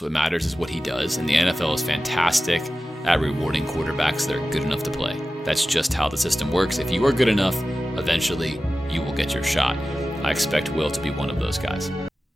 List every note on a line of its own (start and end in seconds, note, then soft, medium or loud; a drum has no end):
0.41 0.84 B1 soft
0.41 3.11 B2 soft
0.41 3.11 D#3 soft
0.41 3.11 D#4 soft
0.41 3.11 F#4 soft
0.41 3.11 D#5 soft
0.41 taiko soft
3.14 3.57 C2 soft
3.14 5.65 C3 soft
3.14 5.62 D#3 medium
3.14 5.65 D#4 soft
3.14 5.62 G#4 medium
3.14 5.65 G#4 soft
3.14 5.66 D#5 medium
3.14 taiko soft
5.89 8.61 B1 soft
5.89 8.60 B2 soft
5.89 8.61 D#3 soft
5.89 8.61 D#4 soft
5.89 8.61 F#4 soft
5.89 8.60 B4 soft
5.89 8.60 D#5 soft
5.89 taiko soft
8.64 11.38 C#2 soft
8.64 11.38 C#3 soft
8.64 11.34 E3 soft
8.64 11.37 C#4 soft
8.64 11.34 G#4 soft
8.64 11.33 E5 soft
8.64 taiko medium
11.36 12.08 F#1 medium
11.36 12.08 F#2 soft
11.36 12.08 C#3 medium
11.36 12.08 C#4 soft
11.36 12.08 A4 soft
11.36 12.08 F#5 medium
11.36 taiko medium